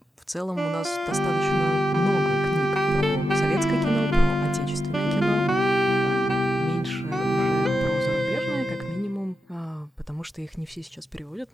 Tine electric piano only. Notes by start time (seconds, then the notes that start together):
1.10 D3 G3 B3 F4
1.51 D3 G3 B3 F4
1.92 D3 G3 B3 F4
2.87 D3 G3 B3 F4
3.01 D3 G3 B3 F4
3.28 D3 G3 B3 F4
3.69 D3 G3 B3 F4
4.10 D3 G3 B3 F4
5.05 D3 G3 B3 E4
5.20 D3 G3 B3 F4
5.47 C3 G3 B3 E4
5.88 C3 G3 B3 E4
6.29 C3 G3 B3 E4
7.24 C3 G3 B3 E4
7.38 C3 G3 B3 E4
7.65 B2 C3 G3 E4
8.06 B2 C3 G3 E4
8.47 B2 C3 G3 E4
9.42 C3 G3 B3 E4
9.56 C3 G3 B3 D4